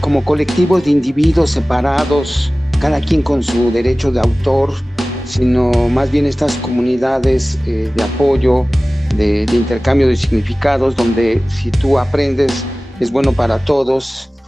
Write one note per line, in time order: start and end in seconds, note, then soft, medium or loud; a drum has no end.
0.00 1.20 F#1 loud
0.48 snare medium
0.48 ride soft
0.48 tambourine medium
1.24 2.32 D2 medium
1.24 kick loud
1.24 ride medium
1.98 snare loud
1.98 ride medium
1.98 tambourine medium
2.36 2.72 C#2 medium
2.74 3.82 D2 loud
2.74 kick medium
2.74 ride medium
3.11 kick medium
3.48 snare loud
3.48 ride soft
3.48 tambourine medium
3.87 4.22 E1 loud
4.24 5.32 F#1 loud
4.24 kick loud
4.24 ride soft
4.98 snare loud
4.98 ride medium
4.98 tambourine medium
5.36 5.72 F#1 loud
5.73 7.20 F#1 loud
5.73 kick medium
5.73 ride medium
6.48 snare loud
6.48 ride soft
6.48 tambourine medium
7.24 8.32 D2 loud
7.24 kick loud
7.24 ride soft
7.98 snare loud
7.98 ride medium
7.98 tambourine medium
8.36 8.72 C#2 medium
8.73 9.82 D2 loud
8.73 kick medium
8.73 ride medium
9.11 kick medium
9.48 snare loud
9.48 ride soft
9.48 tambourine medium
9.86 10.22 E1 loud
10.23 11.32 F#1 loud
10.23 kick loud
10.23 ride soft
10.98 snare loud
10.98 ride medium
10.98 tambourine medium
11.35 11.72 F#1 loud
11.74 13.20 F#1 loud
11.74 kick loud
11.74 ride medium
12.49 snare loud
12.49 ride soft
12.49 tambourine medium
13.24 13.71 F#1 loud
13.24 kick loud
13.24 ride medium